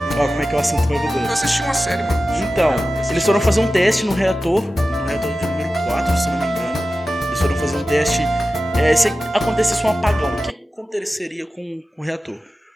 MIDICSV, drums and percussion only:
0, 0, Header, 1, 3, 480
1, 0, Start_track
1, 0, Tempo, 663717
1, 77, Time_signature, 4, 2, 24, 8
1, 7594, End_track
2, 0, Start_track
2, 0, Title_t, "Pandeiro"
2, 76, Note_on_c, 9, 54, 81
2, 148, Note_off_c, 9, 54, 0
2, 203, Note_on_c, 9, 54, 33
2, 276, Note_off_c, 9, 54, 0
2, 308, Note_on_c, 9, 54, 63
2, 380, Note_off_c, 9, 54, 0
2, 420, Note_on_c, 9, 54, 59
2, 492, Note_off_c, 9, 54, 0
2, 562, Note_on_c, 9, 54, 80
2, 634, Note_off_c, 9, 54, 0
2, 689, Note_on_c, 9, 54, 32
2, 762, Note_off_c, 9, 54, 0
2, 791, Note_on_c, 9, 54, 64
2, 864, Note_off_c, 9, 54, 0
2, 901, Note_on_c, 9, 54, 57
2, 973, Note_off_c, 9, 54, 0
2, 1042, Note_on_c, 9, 54, 75
2, 1114, Note_off_c, 9, 54, 0
2, 1170, Note_on_c, 9, 54, 31
2, 1243, Note_off_c, 9, 54, 0
2, 1268, Note_on_c, 9, 54, 60
2, 1340, Note_off_c, 9, 54, 0
2, 1377, Note_on_c, 9, 54, 55
2, 1449, Note_off_c, 9, 54, 0
2, 1517, Note_on_c, 9, 54, 77
2, 1590, Note_off_c, 9, 54, 0
2, 1650, Note_on_c, 9, 54, 35
2, 1722, Note_off_c, 9, 54, 0
2, 1750, Note_on_c, 9, 54, 64
2, 1822, Note_off_c, 9, 54, 0
2, 1865, Note_on_c, 9, 54, 60
2, 1937, Note_off_c, 9, 54, 0
2, 2007, Note_on_c, 9, 54, 86
2, 2079, Note_off_c, 9, 54, 0
2, 2138, Note_on_c, 9, 54, 31
2, 2210, Note_off_c, 9, 54, 0
2, 2236, Note_on_c, 9, 54, 64
2, 2309, Note_off_c, 9, 54, 0
2, 2349, Note_on_c, 9, 54, 58
2, 2421, Note_off_c, 9, 54, 0
2, 2486, Note_on_c, 9, 54, 82
2, 2559, Note_off_c, 9, 54, 0
2, 2617, Note_on_c, 9, 54, 31
2, 2690, Note_off_c, 9, 54, 0
2, 2718, Note_on_c, 9, 54, 62
2, 2790, Note_off_c, 9, 54, 0
2, 2827, Note_on_c, 9, 54, 58
2, 2899, Note_off_c, 9, 54, 0
2, 2968, Note_on_c, 9, 54, 80
2, 3041, Note_off_c, 9, 54, 0
2, 3093, Note_on_c, 9, 54, 32
2, 3165, Note_off_c, 9, 54, 0
2, 3195, Note_on_c, 9, 54, 55
2, 3267, Note_off_c, 9, 54, 0
2, 3303, Note_on_c, 9, 54, 55
2, 3376, Note_off_c, 9, 54, 0
2, 3448, Note_on_c, 9, 54, 72
2, 3520, Note_off_c, 9, 54, 0
2, 3572, Note_on_c, 9, 54, 33
2, 3645, Note_off_c, 9, 54, 0
2, 3673, Note_on_c, 9, 54, 62
2, 3746, Note_off_c, 9, 54, 0
2, 3780, Note_on_c, 9, 54, 54
2, 3852, Note_off_c, 9, 54, 0
2, 3924, Note_on_c, 9, 54, 82
2, 3996, Note_off_c, 9, 54, 0
2, 4051, Note_on_c, 9, 54, 34
2, 4123, Note_off_c, 9, 54, 0
2, 4156, Note_on_c, 9, 54, 61
2, 4228, Note_off_c, 9, 54, 0
2, 4265, Note_on_c, 9, 54, 55
2, 4337, Note_off_c, 9, 54, 0
2, 4401, Note_on_c, 9, 54, 79
2, 4473, Note_off_c, 9, 54, 0
2, 4533, Note_on_c, 9, 54, 30
2, 4605, Note_off_c, 9, 54, 0
2, 4632, Note_on_c, 9, 54, 61
2, 4704, Note_off_c, 9, 54, 0
2, 4745, Note_on_c, 9, 54, 59
2, 4817, Note_off_c, 9, 54, 0
2, 4882, Note_on_c, 9, 54, 80
2, 4954, Note_off_c, 9, 54, 0
2, 5009, Note_on_c, 9, 54, 33
2, 5082, Note_off_c, 9, 54, 0
2, 5112, Note_on_c, 9, 54, 63
2, 5184, Note_off_c, 9, 54, 0
2, 5218, Note_on_c, 9, 54, 55
2, 5291, Note_off_c, 9, 54, 0
2, 5359, Note_on_c, 9, 54, 81
2, 5431, Note_off_c, 9, 54, 0
2, 5487, Note_on_c, 9, 54, 35
2, 5559, Note_off_c, 9, 54, 0
2, 5590, Note_on_c, 9, 54, 67
2, 5662, Note_off_c, 9, 54, 0
2, 5698, Note_on_c, 9, 54, 57
2, 5771, Note_off_c, 9, 54, 0
2, 5840, Note_on_c, 9, 54, 79
2, 5912, Note_off_c, 9, 54, 0
2, 5970, Note_on_c, 9, 54, 33
2, 6042, Note_off_c, 9, 54, 0
2, 6074, Note_on_c, 9, 54, 67
2, 6147, Note_off_c, 9, 54, 0
2, 6182, Note_on_c, 9, 54, 61
2, 6255, Note_off_c, 9, 54, 0
2, 6324, Note_on_c, 9, 54, 80
2, 6396, Note_off_c, 9, 54, 0
2, 6457, Note_on_c, 9, 54, 30
2, 6530, Note_off_c, 9, 54, 0
2, 6550, Note_on_c, 9, 54, 63
2, 6622, Note_off_c, 9, 54, 0
2, 6661, Note_on_c, 9, 54, 61
2, 6733, Note_off_c, 9, 54, 0
2, 6804, Note_on_c, 9, 54, 82
2, 6877, Note_off_c, 9, 54, 0
2, 6930, Note_on_c, 9, 54, 30
2, 7003, Note_off_c, 9, 54, 0
2, 7031, Note_on_c, 9, 54, 63
2, 7104, Note_off_c, 9, 54, 0
2, 7140, Note_on_c, 9, 54, 55
2, 7212, Note_off_c, 9, 54, 0
2, 7279, Note_on_c, 9, 54, 73
2, 7351, Note_off_c, 9, 54, 0
2, 7406, Note_on_c, 9, 54, 36
2, 7478, Note_off_c, 9, 54, 0
2, 7505, Note_on_c, 9, 54, 62
2, 7577, Note_off_c, 9, 54, 0
2, 7594, End_track
3, 0, Start_track
3, 0, Title_t, "Drums"
3, 76, Note_on_c, 9, 82, 80
3, 76, Note_on_c, 9, 87, 56
3, 148, Note_off_c, 9, 82, 0
3, 148, Note_off_c, 9, 87, 0
3, 203, Note_on_c, 9, 82, 33
3, 276, Note_off_c, 9, 82, 0
3, 308, Note_on_c, 9, 82, 70
3, 380, Note_off_c, 9, 82, 0
3, 420, Note_on_c, 9, 82, 75
3, 492, Note_off_c, 9, 82, 0
3, 562, Note_on_c, 9, 82, 86
3, 562, Note_on_c, 9, 87, 107
3, 634, Note_off_c, 9, 82, 0
3, 634, Note_off_c, 9, 87, 0
3, 689, Note_on_c, 9, 82, 29
3, 762, Note_off_c, 9, 82, 0
3, 791, Note_on_c, 9, 82, 68
3, 864, Note_off_c, 9, 82, 0
3, 901, Note_on_c, 9, 82, 78
3, 973, Note_off_c, 9, 82, 0
3, 1042, Note_on_c, 9, 82, 76
3, 1042, Note_on_c, 9, 87, 57
3, 1114, Note_off_c, 9, 82, 0
3, 1114, Note_off_c, 9, 87, 0
3, 1170, Note_on_c, 9, 82, 33
3, 1243, Note_off_c, 9, 82, 0
3, 1268, Note_on_c, 9, 82, 60
3, 1340, Note_off_c, 9, 82, 0
3, 1377, Note_on_c, 9, 82, 78
3, 1449, Note_off_c, 9, 82, 0
3, 1517, Note_on_c, 9, 82, 79
3, 1517, Note_on_c, 9, 87, 94
3, 1590, Note_off_c, 9, 82, 0
3, 1590, Note_off_c, 9, 87, 0
3, 1650, Note_on_c, 9, 82, 36
3, 1722, Note_off_c, 9, 82, 0
3, 1865, Note_on_c, 9, 82, 76
3, 1937, Note_off_c, 9, 82, 0
3, 2007, Note_on_c, 9, 82, 75
3, 2007, Note_on_c, 9, 87, 62
3, 2079, Note_off_c, 9, 82, 0
3, 2079, Note_off_c, 9, 87, 0
3, 2138, Note_on_c, 9, 82, 33
3, 2210, Note_off_c, 9, 82, 0
3, 2349, Note_on_c, 9, 82, 78
3, 2421, Note_off_c, 9, 82, 0
3, 2486, Note_on_c, 9, 82, 80
3, 2486, Note_on_c, 9, 87, 104
3, 2559, Note_off_c, 9, 82, 0
3, 2559, Note_off_c, 9, 87, 0
3, 2617, Note_on_c, 9, 82, 32
3, 2690, Note_off_c, 9, 82, 0
3, 2718, Note_on_c, 9, 82, 64
3, 2790, Note_off_c, 9, 82, 0
3, 2827, Note_on_c, 9, 82, 81
3, 2899, Note_off_c, 9, 82, 0
3, 2968, Note_on_c, 9, 82, 80
3, 2968, Note_on_c, 9, 87, 53
3, 3041, Note_off_c, 9, 82, 0
3, 3041, Note_off_c, 9, 87, 0
3, 3093, Note_on_c, 9, 82, 32
3, 3165, Note_off_c, 9, 82, 0
3, 3195, Note_on_c, 9, 82, 62
3, 3267, Note_off_c, 9, 82, 0
3, 3303, Note_on_c, 9, 82, 76
3, 3376, Note_off_c, 9, 82, 0
3, 3448, Note_on_c, 9, 82, 73
3, 3448, Note_on_c, 9, 87, 93
3, 3520, Note_off_c, 9, 82, 0
3, 3520, Note_off_c, 9, 87, 0
3, 3572, Note_on_c, 9, 82, 33
3, 3645, Note_off_c, 9, 82, 0
3, 3780, Note_on_c, 9, 82, 80
3, 3852, Note_off_c, 9, 82, 0
3, 3924, Note_on_c, 9, 82, 80
3, 3924, Note_on_c, 9, 87, 60
3, 3996, Note_off_c, 9, 82, 0
3, 3996, Note_off_c, 9, 87, 0
3, 4051, Note_on_c, 9, 82, 31
3, 4123, Note_off_c, 9, 82, 0
3, 4265, Note_on_c, 9, 82, 81
3, 4337, Note_off_c, 9, 82, 0
3, 4401, Note_on_c, 9, 82, 82
3, 4401, Note_on_c, 9, 87, 100
3, 4473, Note_off_c, 9, 82, 0
3, 4473, Note_off_c, 9, 87, 0
3, 4533, Note_on_c, 9, 82, 31
3, 4605, Note_off_c, 9, 82, 0
3, 4745, Note_on_c, 9, 82, 79
3, 4817, Note_off_c, 9, 82, 0
3, 4882, Note_on_c, 9, 82, 78
3, 4882, Note_on_c, 9, 87, 56
3, 4954, Note_off_c, 9, 82, 0
3, 4954, Note_off_c, 9, 87, 0
3, 5009, Note_on_c, 9, 82, 30
3, 5082, Note_off_c, 9, 82, 0
3, 5218, Note_on_c, 9, 82, 81
3, 5291, Note_off_c, 9, 82, 0
3, 5359, Note_on_c, 9, 82, 77
3, 5359, Note_on_c, 9, 87, 94
3, 5431, Note_off_c, 9, 82, 0
3, 5431, Note_off_c, 9, 87, 0
3, 5487, Note_on_c, 9, 82, 33
3, 5559, Note_off_c, 9, 82, 0
3, 5698, Note_on_c, 9, 82, 74
3, 5771, Note_off_c, 9, 82, 0
3, 5840, Note_on_c, 9, 82, 75
3, 5840, Note_on_c, 9, 87, 56
3, 5912, Note_off_c, 9, 82, 0
3, 5912, Note_off_c, 9, 87, 0
3, 5970, Note_on_c, 9, 82, 34
3, 6042, Note_off_c, 9, 82, 0
3, 6182, Note_on_c, 9, 82, 77
3, 6255, Note_off_c, 9, 82, 0
3, 6324, Note_on_c, 9, 82, 81
3, 6324, Note_on_c, 9, 87, 96
3, 6396, Note_off_c, 9, 82, 0
3, 6396, Note_off_c, 9, 87, 0
3, 6457, Note_on_c, 9, 82, 31
3, 6530, Note_off_c, 9, 82, 0
3, 6550, Note_on_c, 9, 82, 61
3, 6622, Note_off_c, 9, 82, 0
3, 6661, Note_on_c, 9, 82, 80
3, 6733, Note_off_c, 9, 82, 0
3, 6804, Note_on_c, 9, 82, 77
3, 6804, Note_on_c, 9, 87, 56
3, 6877, Note_off_c, 9, 82, 0
3, 6877, Note_off_c, 9, 87, 0
3, 6930, Note_on_c, 9, 82, 32
3, 7003, Note_off_c, 9, 82, 0
3, 7031, Note_on_c, 9, 82, 65
3, 7104, Note_off_c, 9, 82, 0
3, 7140, Note_on_c, 9, 82, 78
3, 7212, Note_off_c, 9, 82, 0
3, 7279, Note_on_c, 9, 82, 76
3, 7279, Note_on_c, 9, 87, 96
3, 7351, Note_off_c, 9, 82, 0
3, 7351, Note_off_c, 9, 87, 0
3, 7406, Note_on_c, 9, 82, 31
3, 7478, Note_off_c, 9, 82, 0
3, 7594, End_track
0, 0, End_of_file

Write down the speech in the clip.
Ó, como é que o assunto vai mudando. Eu assisti uma série, mano. Então, eles foram fazer um teste no reator, no reator de número 4, se não me engano. Eles foram fazer um teste. É, se acontecesse um apagão, o que aconteceria com, com o reator?